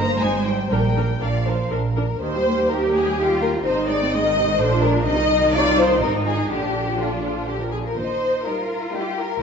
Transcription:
0.00 0.15 G1 medium
0.00 0.20 A#3 medium
0.00 0.71 C5 medium
0.00 0.20 A#5 medium
0.20 0.65 G#1 medium
0.20 0.46 G#3 medium
0.20 0.29 D#4 soft
0.20 0.29 C5 medium
0.20 0.46 G#5 medium
0.45 0.69 G3 medium
0.45 0.53 D#4 soft
0.45 0.53 C5 soft
0.45 0.70 G5 medium
0.70 1.16 A#1 medium
0.70 1.20 G3 medium
0.70 0.80 D4 medium
0.70 1.17 A#4 medium
0.70 0.80 A#4 medium
0.70 1.21 G5 medium
0.96 1.04 D4 soft
0.96 1.04 A#4 soft
1.21 1.66 A#1 medium
1.21 1.71 F3 soft
1.21 1.29 D4 soft
1.21 1.30 A#4 soft
1.21 1.45 D5 medium
1.21 1.72 F5 medium
1.46 1.54 D4 soft
1.46 1.55 A#4 soft
1.46 1.72 C5 medium
1.71 2.16 A#1 medium
1.71 1.79 D4 soft
1.71 2.21 A#4 medium
1.71 1.79 A#4 soft
1.96 2.04 D4 soft
1.96 2.04 A#4 soft
2.21 3.61 D#2 medium
2.21 2.33 D#3 medium
2.21 3.61 G4 medium
2.21 2.67 C5 medium
2.21 2.68 C5 medium
2.34 2.46 G3 soft
2.46 2.58 A#3 soft
2.57 2.70 G3 soft
2.70 2.82 D#3 soft
2.70 3.14 G4 medium
2.70 2.94 A#4 medium
2.81 2.93 G3 soft
2.93 3.06 A#3 soft
2.93 3.01 G#4 medium
2.93 3.17 G#4 medium
3.06 3.18 G3 soft
3.17 3.30 D#3 soft
3.17 3.65 F4 medium
3.17 3.41 G4 medium
3.17 3.42 G4 medium
3.29 3.41 G3 soft
3.41 3.53 A#3 soft
3.41 3.49 A#4 medium
3.41 3.65 A#4 medium
3.53 3.65 G3 soft
3.64 4.58 G#1 medium
3.64 3.76 C3 medium
3.64 4.58 D#4 medium
3.64 4.12 D#4 medium
3.64 3.88 C5 medium
3.64 3.90 C5 medium
3.76 3.89 D#3 soft
3.88 4.01 G#3 medium
3.88 4.12 D5 medium
3.88 4.13 D5 medium
4.02 4.14 C4 medium
4.13 4.25 G#3 medium
4.13 4.61 C4 soft
4.13 4.60 D#5 medium
4.13 4.59 D#5 medium
4.25 4.37 D#3 soft
4.36 4.48 C3 soft
4.49 4.60 D#3 medium
4.59 5.07 A#1 medium
4.59 4.71 D3 medium
4.59 5.07 D4 medium
4.59 5.06 D4 medium
4.59 4.83 C5 medium
4.72 4.84 F3 medium
4.83 4.95 G#3 medium
4.83 5.07 A#4 medium
4.83 4.92 A#4 medium
4.95 5.07 F3 medium
5.06 6.01 C2 medium
5.06 5.18 C3 medium
5.06 6.47 D#4 medium
5.06 5.54 D#4 medium
5.06 5.52 D#5 medium
5.06 5.53 D#5 medium
5.18 5.30 D#3 medium
5.29 5.41 G3 medium
5.41 5.53 D#3 medium
5.53 5.65 C3 medium
5.53 6.02 F4 medium
5.53 5.77 D5 medium
5.53 5.63 D5 medium
5.65 5.77 D#3 medium
5.76 5.89 G3 soft
5.76 6.01 C5 medium
5.76 6.02 C5 medium
5.89 6.01 D#3 soft
6.00 6.50 G#1 medium
6.00 6.12 C3 medium
6.00 6.49 D#4 medium
6.00 6.26 A#4 medium
6.00 6.10 A#4 medium
6.12 6.25 D#3 medium
6.24 6.37 F3 soft
6.24 6.50 G#4 medium
6.36 6.49 D#3 soft
6.49 7.75 A#1 soft
6.49 6.61 D3 medium
6.49 7.77 D4 medium
6.49 7.73 D4 soft
6.49 6.99 G4 medium
6.49 6.98 G4 medium
6.62 6.75 F3 soft
6.74 6.87 D3 soft
6.86 6.99 F3 soft
6.98 7.11 D3 soft
6.98 7.47 F4 soft
6.98 7.48 F4 medium
7.11 7.23 F3 soft
7.23 7.36 D3 soft
7.36 7.48 F3 soft
7.48 7.60 D3 soft
7.48 7.53 G4 soft
7.48 7.61 G4 soft
7.59 7.72 F3 soft
7.59 7.65 A#4 soft
7.59 7.74 A#4 medium
7.72 7.85 D3 soft
7.72 7.84 G#4 soft
7.72 7.77 G#4 medium
7.84 7.97 F3 soft
7.84 7.97 A#4 soft
7.84 7.98 A#4 medium
7.96 8.36 D#2 soft
7.96 8.43 D#4 soft
7.96 8.46 C5 medium
8.45 8.82 G3 soft
8.45 8.82 D#4 soft
8.45 9.42 F4 soft
8.45 8.93 A#4 medium
8.45 8.94 A#4 soft
8.93 9.29 G3 soft
8.93 9.29 D#4 soft
8.93 9.18 G4 medium
8.93 9.17 G4 medium
9.17 9.41 A#4 medium
9.17 9.26 A#4 medium

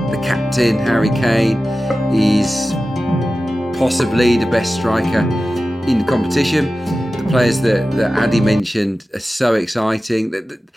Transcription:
0.00 2.92 C2 medium
0.00 0.85 C3 medium
0.00 2.95 C3 medium
0.00 0.34 C4 medium
0.00 8.60 C4 medium
0.00 0.60 C5 medium
0.00 4.62 D5 medium
0.00 8.60 G5 medium
0.08 1.11 D4 medium
0.21 cabasa medium
0.34 1.38 C4 medium
0.60 1.90 C5 medium
0.73 cabasa medium
0.86 2.95 C3 medium
0.86 cabasa soft
0.99 mid tom medium
1.12 1.63 D4 medium
1.26 cabasa medium
1.39 2.43 C4 medium
1.39 cabasa soft
1.64 2.16 D4 medium
1.78 cabasa medium
1.90 2.69 C5 medium
1.90 cross-stick medium
1.90 cabasa soft
2.04 cabasa soft
2.17 3.01 D4 medium
2.30 cabasa medium
2.43 3.47 C4 medium
2.43 cabasa medium
2.56 cabasa soft
2.69 3.99 C5 medium
2.69 mid tom soft
2.83 cabasa medium
2.95 7.10 F2 medium
2.95 7.13 F3 medium
2.95 5.03 F3 medium
2.95 cabasa soft
3.08 mid tom medium
3.08 cabasa soft
3.21 3.73 G4 soft
3.35 cabasa medium
3.41 8.43 A4 medium
3.47 4.52 C4 medium
3.47 cabasa soft
3.61 cabasa soft
3.73 4.25 G4 soft
3.87 cabasa medium
4.00 4.77 A4 medium
4.00 cross-stick medium
4.00 cabasa soft
4.13 mid tom soft
4.26 5.30 G4 medium
4.39 cabasa medium
4.52 5.56 C4 medium
4.52 cabasa soft
4.66 cabasa soft
4.78 6.07 A4 medium
4.91 cabasa medium
5.04 7.13 F3 medium
5.17 mid tom medium
5.17 cabasa soft
5.30 5.82 G4 medium
5.44 cabasa medium
5.56 6.61 C4 medium
5.70 cabasa soft
5.83 6.34 G4 soft
5.96 cabasa medium
6.08 6.86 A4 medium
6.08 cross-stick medium
6.08 cabasa soft
6.22 cabasa soft
6.35 7.39 G4 soft
6.48 cabasa medium
6.61 7.42 C4 medium
6.61 cabasa soft
6.74 cabasa soft
6.87 7.18 A4 medium
6.87 mid tom soft
7.00 cabasa medium
7.11 8.60 C2 medium
7.11 8.60 C3 medium
7.11 cabasa soft
7.26 mid tom medium
7.26 cabasa soft
7.39 7.90 D4 medium
7.49 8.60 D5 medium
7.65 8.60 C4 medium
7.65 cabasa soft
7.79 cabasa soft
7.91 8.42 D4 medium
8.04 cabasa medium
8.17 8.60 C5 medium
8.17 cross-stick medium
8.17 cabasa soft
8.30 mid tom medium
8.30 cabasa soft
8.43 8.60 D4 medium
8.56 cabasa medium

